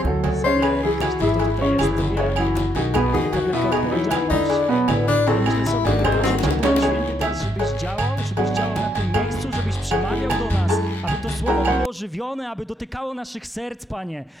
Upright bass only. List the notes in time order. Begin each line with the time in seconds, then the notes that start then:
0.04 D2
0.24 C#2
1.21 G#1
1.79 F#1
2.75 B1
3.15 D#2
3.33 E2
4.30 E2
4.89 A1
5.85 G#1
6.43 C#2
7.40 G#1
7.98 G#1
8.95 G1
9.53 F#1
10.50 F#2
11.08 C2